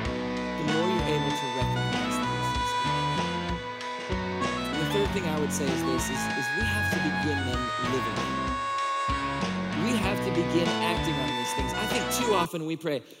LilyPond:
<<
  \new Staff \with { instrumentName = "Harmonica" } { \time 4/4 \key b \major \tempo 4 = 96 r4 fis''16 a''4. fis''8 e''16 b'8~ | b'2~ b'8 r8 cis''16 e''16 fis''16 a''16 | r4 r16 cis'''16 ais''16 gis''2 fis''16 | dis''8 cis''8 cis''2. |
r4 fis''16 a''4. fis''8 e''16 b'8 | }
  \new Staff \with { instrumentName = "Transistor combo organ" } { \time 4/4 \key b \major <b b'>1~ | <b b'>1 | <fis' ais''>1~ | <fis' ais''>1 |
<b b'>1 | }
  \new Staff \with { instrumentName = "Distorted electric guitar" } { \clef bass \time 4/4 \key b \major <b, b>4 <a a'>8 <d d'>8 r8 b,8 <b, b>8 b,8 | r8 <d d'>8 <eis eis'>8 r4 <fis fis'>8 <b, b>8 <d d'>8 | <fis, fis>4 <e e'>8 <a, a>8 r8 fis,8 <fis, fis>8 fis,8 | r8 <a, a>8 <bis, bis>8 r4 <cis cis'>8 <fis, fis>8 <a, a>8 |
<b, b>4 <a a'>8 <d d'>8 r8 b,8 <b, b>8 b,8 | }
  \new Staff \with { instrumentName = "Picked electric bass" } { \clef bass \time 4/4 \key b \major b,,4 a,8 d,8 r8 b,,8 b,,8 b,,8 | r8 d,8 eis,8 r4 fis,8 b,,8 d,8 | fis,,4 e,8 a,,8 r8 fis,,8 fis,,8 fis,,8 | r8 a,,8 bis,,8 r4 cis,8 fis,,8 a,,8 |
b,,4 a,8 d,8 r8 b,,8 b,,8 b,,8 | }
  \new DrumStaff \with { instrumentName = "Drums" } \drummode { \time 4/4 <bd cymr>8 cymr8 <cymr sn>8 <bd cymr>8 cymr8 <bd cymr>8 <cymr sn>8 cymr8 | <bd cymr>8 cymr8 <cymr sn>8 <bd cymr>8 cymr16 sn16 <bd cymr>8 <cymr sn>8 cymr8 | <bd cymr>8 cymr8 <cymr sn>8 <bd cymr>8 cymr8 <bd cymr>8 <cymr sn>8 cymr8 | <bd cymr>8 cymr8 <cymr sn>8 <bd cymr>8 cymr8 <bd cymr>8 <cymr sn>8 cymr8 |
<bd cymr>8 cymr8 <cymr sn>8 <bd cymr>8 cymr16 sn16 <bd cymr>8 <cymr sn>8 cymr8 | }
>>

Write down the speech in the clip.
the more you're able to recognize the voice of the Spirit. And the third thing I would say is this is, is we have to begin then living it. We have to begin acting on these things. I think too often we pray,